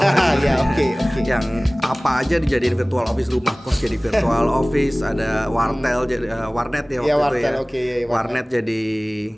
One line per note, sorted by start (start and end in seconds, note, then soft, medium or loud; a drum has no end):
0.00 0.15 C#3 medium
0.00 0.14 F3 medium
0.00 0.14 B3 medium
0.00 0.14 A4 soft
0.00 0.19 A5 medium
0.00 0.18 B5 medium
0.00 cross-stick soft
0.00 closed hi-hat soft
0.17 0.86 C#2 medium
0.17 0.96 F3 medium
0.17 0.96 A3 soft
0.17 0.96 B3 medium
0.17 0.60 G#5 medium
0.17 cross-stick loud
0.17 closed hi-hat medium
0.40 closed hi-hat soft
0.58 0.97 A5 medium
0.58 closed hi-hat medium
0.83 closed hi-hat soft
0.99 1.68 F#1 medium
0.99 2.19 E3 soft
0.99 2.19 G#3 soft
0.99 2.19 A3 soft
0.99 2.19 B3 soft
0.99 3.42 E5 medium
0.99 closed hi-hat medium
1.25 closed hi-hat soft
1.41 closed hi-hat medium
1.65 kick medium
1.65 closed hi-hat soft
1.82 cross-stick medium
1.82 closed hi-hat medium
2.06 2.15 B1 soft
2.06 closed hi-hat soft
2.23 2.58 B1 medium
2.23 closed hi-hat soft
2.47 kick medium
2.47 closed hi-hat soft
2.64 2.99 F#2 medium
2.64 closed hi-hat medium
3.06 3.39 C#2 medium
3.06 closed hi-hat medium
3.30 cross-stick soft
3.30 closed hi-hat soft
3.46 cross-stick loud
3.46 closed hi-hat medium
3.72 3.85 F#1 medium
3.72 kick medium
3.86 4.08 A1 medium
3.86 closed hi-hat medium
4.13 4.26 B1 medium
4.13 closed hi-hat soft
4.24 8.57 E3 medium
4.24 8.59 B3 medium
4.30 8.34 E1 medium
4.30 8.62 D#4 medium
4.30 8.65 F#4 soft
4.36 8.68 G#4 medium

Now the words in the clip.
Abal-abal. Ya, oke, oke. Yang apa aja dijadiin virtual office, rumah kos jadi virtual office, ada wartel jadi uh, warnet ya waktu Iya, itu wartel, ya. oke, iya, iya, warnet. warnet jadi